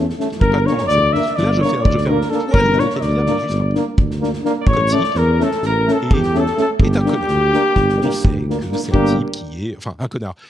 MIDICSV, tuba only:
0, 0, Header, 1, 2, 480
1, 0, Start_track
1, 0, Tempo, 474308
1, 406, Time_signature, 9, 3, 24, 8
1, 10304, End_track
2, 0, Start_track
2, 0, Title_t, "Tuba"
2, 0, Program_c, 0, 58
2, 0, Note_on_c, 0, 40, 83
2, 104, Note_off_c, 0, 40, 0
2, 421, Note_on_c, 0, 31, 106
2, 685, Note_off_c, 0, 31, 0
2, 903, Note_on_c, 0, 38, 89
2, 1169, Note_off_c, 0, 38, 0
2, 1390, Note_on_c, 0, 31, 95
2, 1655, Note_off_c, 0, 31, 0
2, 1872, Note_on_c, 0, 38, 89
2, 2253, Note_off_c, 0, 38, 0
2, 2568, Note_on_c, 0, 31, 104
2, 2835, Note_off_c, 0, 31, 0
2, 3054, Note_on_c, 0, 38, 93
2, 3322, Note_off_c, 0, 38, 0
2, 3538, Note_on_c, 0, 31, 91
2, 3806, Note_off_c, 0, 31, 0
2, 4029, Note_on_c, 0, 38, 67
2, 4410, Note_off_c, 0, 38, 0
2, 4724, Note_on_c, 0, 33, 95
2, 4991, Note_off_c, 0, 33, 0
2, 5209, Note_on_c, 0, 40, 97
2, 5478, Note_off_c, 0, 40, 0
2, 5687, Note_on_c, 0, 33, 87
2, 5959, Note_off_c, 0, 33, 0
2, 6185, Note_on_c, 0, 40, 82
2, 6567, Note_off_c, 0, 40, 0
2, 6882, Note_on_c, 0, 31, 103
2, 7150, Note_off_c, 0, 31, 0
2, 7373, Note_on_c, 0, 38, 87
2, 7641, Note_off_c, 0, 38, 0
2, 7856, Note_on_c, 0, 31, 94
2, 8125, Note_off_c, 0, 31, 0
2, 8342, Note_on_c, 0, 38, 72
2, 8726, Note_off_c, 0, 38, 0
2, 9041, Note_on_c, 0, 31, 101
2, 9283, Note_off_c, 0, 31, 0
2, 10304, End_track
0, 0, End_of_file